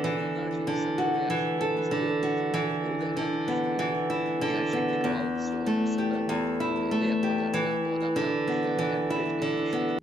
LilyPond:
\new Staff \with { instrumentName = "Nylon-string guitar" } { \clef bass \time 4/4 \key e \minor \tempo 4 = 96 e4 d8 fis'8 e8 a'8 d8 fis'8 | e4 d8 b8 e8 e'8 d8 b8 | e,4 a8 g'8 e,8 e'8 a8 g'8 | e4 d8 b8 e8 e'8 d8 b8 | }